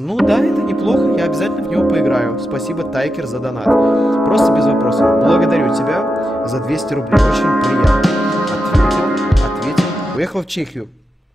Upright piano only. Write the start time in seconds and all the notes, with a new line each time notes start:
0.19 G#3 C#4 D#4 F4
0.24 C5
0.89 G#3 C#4 D#4 F4
0.94 C5
1.75 G#3 C#4 D#4 F4
1.80 C5
3.65 A3 C#4 E4 G#4
3.70 B4
4.36 A3 C#4 E4
4.41 G#4 B4
4.98 A3 C#4 E4 G#4
5.03 C#5
5.24 A3 C#4 E4 G#4
5.29 C#5
7.12 G#3 C#4 D#4 F4
7.18 C5
7.85 G#3 C#4 D#4 F4
7.89 C5
8.73 G#3 C#4 D#4
8.77 F4 F#4
8.84 G#4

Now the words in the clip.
Ну да, это неплохо, я обязательно в него поиграю. Спасибо, Тайкер, за донат. Просто без вопросов. Благодарю тебя за 200 рублей. Очень приятно. Ответил, ответил. Уехал в Чехию.